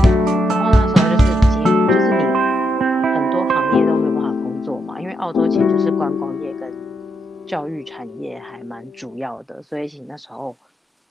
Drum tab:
HH |x---x---x---x-------xxxxx---x---|--------------------------------|--------------------------------|--------------------------------|
SD |----------------o---------------|--------------------------------|--------------------------------|--------------------------------|
BD |o-----------o-------o---o-------|--------------------------------|--------------------------------|--------------------------------|

HH |--------------------------------|
SD |--------------------------------|
BD |--------------------------------|